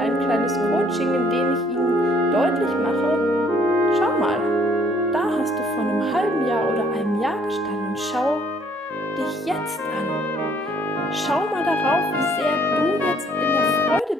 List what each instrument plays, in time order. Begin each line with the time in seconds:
0.02 tuba F2, euphonium C#4, trumpet G#4 F5, french horn G#4
0.60 euphonium G#3
0.88 euphonium G#3, french horn F4, trumpet G#4 F5
1.75 tuba F2, euphonium F4, trumpet G#4 F5, french horn G#4
2.33 euphonium C#4
2.61 tuba G2, euphonium C4, trumpet A#4 D#5, french horn A#4
3.19 euphonium A#3
3.48 tuba G#2, euphonium F4, french horn G#4, trumpet C5 D#5
4.06 euphonium D#4
4.35 tuba G#2, euphonium G#3, french horn F4, trumpet C#5 F5
4.94 euphonium F4
5.23 tuba G#2, euphonium D#4, french horn D#4, trumpet C5 G#5
5.83 euphonium C4
6.12 tuba D#2, euphonium A#3, french horn G4, trumpet C#5 G5
7.05 tuba G#2, euphonium G#3, french horn G#4, trumpet C5 G#5
7.99 trumpet D#5
8.60 trumpet C#5
8.90 tuba G#1, trumpet C5
9.20 euphonium D#3, french horn G#3, trumpet D#4
9.49 euphonium D#3, french horn G#3, trumpet D#4 A#4
9.78 tuba D#2, trumpet C5
10.08 euphonium D#3, french horn G#3, trumpet D#4
10.36 euphonium D#3, french horn G#3, trumpet D#4 G4
10.66 tuba G#1, trumpet G#4
10.95 euphonium C#3, french horn G#3, trumpet F4
11.24 euphonium C#3, french horn G#3, trumpet F4
11.53 tuba G#1, trumpet G#5
11.83 euphonium C#3, french horn G#3, trumpet F4
12.12 euphonium C#3, french horn G#3, trumpet F4 F5
12.41 tuba G1, trumpet D#5
12.71 euphonium C#3, french horn A#3, trumpet D#4
13.00 euphonium C#3, french horn A#3, trumpet D#4 C#5
13.29 tuba G1, trumpet D#5
13.57 euphonium C#3, french horn A#3, trumpet D#4
13.86 euphonium C#3, french horn A#3, trumpet D#4 A#4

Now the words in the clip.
ein kleines Coaching, in dem ich ihnen deutlich mache, schau mal, da hast du vor einem halben Jahr oder einem Jahr gestanden und schau dich jetzt an. Schau mal darauf, wie sehr du jetzt in der Freude